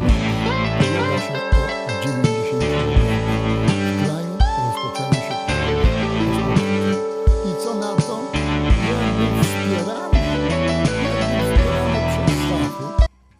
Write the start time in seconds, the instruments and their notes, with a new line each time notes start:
0.08 picked electric bass A1, overdriven electric guitar A2, harmonium G3 C#4 A4, kick, crash
0.46 electric slide guitar C5, tambourine
0.64 electric slide guitar E5, tambourine
0.80 picked electric bass G2, overdriven electric guitar G3, electric slide guitar C5, snare, open hi-hat, tambourine
0.99 electric slide guitar C5, tambourine
1.17 electric slide guitar E5, tambourine
1.35 electric slide guitar C5
1.52 electric slide guitar C5, kick, open hi-hat, tambourine
1.69 electric slide guitar E5, tambourine
1.89 electric slide guitar C5, tambourine
2.07 tambourine
2.24 electric slide guitar A4, snare, open hi-hat, tambourine
2.43 tambourine
2.60 picked electric bass D2, overdriven electric guitar D3, tambourine
2.78 snare
2.96 picked electric bass A1, overdriven electric guitar A2, kick, open hi-hat
3.32 tambourine
3.49 tambourine
3.68 picked electric bass G2, overdriven electric guitar G3, snare, open hi-hat, tambourine
3.88 tambourine
4.05 tambourine
4.23 tambourine
4.40 electric slide guitar A5, kick, open hi-hat, tambourine
4.58 tambourine
4.77 electric slide guitar C6
4.95 electric slide guitar G5, tambourine
5.12 electric slide guitar E5, snare, open hi-hat, tambourine
5.31 electric slide guitar G5, tambourine
5.48 picked electric bass D2, overdriven electric guitar D3, electric slide guitar C5, tambourine
5.68 electric slide guitar A4
5.84 picked electric bass A1, overdriven electric guitar A2, electric slide guitar C5, kick, open hi-hat
6.03 electric slide guitar G4
6.20 electric slide guitar E4, tambourine
6.38 electric slide guitar G4, tambourine
6.55 picked electric bass G2, overdriven electric guitar G3, electric slide guitar A4, snare, open hi-hat, tambourine
6.92 tambourine
7.11 tambourine
7.27 kick, open hi-hat, tambourine
7.48 tambourine
7.65 tambourine
7.82 tambourine
7.98 snare, open hi-hat, tambourine
8.19 tambourine
8.34 picked electric bass D2, overdriven electric guitar D3, tambourine
8.70 picked electric bass A1, overdriven electric guitar A2, kick, open hi-hat, tambourine
8.89 tambourine
9.06 tambourine
9.25 tambourine
9.42 picked electric bass G2, overdriven electric guitar G3, snare, open hi-hat, tambourine
9.60 tambourine
9.78 tambourine
9.96 tambourine
10.13 picked electric bass D2, overdriven electric guitar D3, electric slide guitar E5, kick, open hi-hat, tambourine
10.32 electric slide guitar B4, tambourine
10.48 picked electric bass E2, overdriven electric guitar E3, electric slide guitar C#5, tambourine
10.68 electric slide guitar E5, tambourine
10.84 picked electric bass A1, overdriven electric guitar A2, electric slide guitar B4, snare, open hi-hat, tambourine
11.04 electric slide guitar C#5, tambourine
11.21 electric slide guitar E5, tambourine
11.39 electric slide guitar B4, tambourine
11.55 picked electric bass E1, overdriven electric guitar E2, harmonium G3 E4 G4, electric slide guitar C#5, kick, open hi-hat
11.92 electric slide guitar E5, tambourine
12.09 tambourine
12.27 picked electric bass D2, overdriven electric guitar D3, snare, open hi-hat, tambourine
12.45 tambourine
12.63 tambourine
12.81 tambourine
12.99 electric slide guitar E5, kick, open hi-hat, tambourine